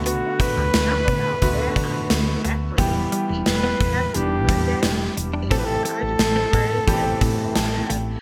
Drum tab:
HH |xxxxxxxx|xxxxxxxx|xxxxxxxx|
SD |--o---o-|--o---o-|--o---o-|
BD |-o-ooo--|o--o-o--|o--ooo--|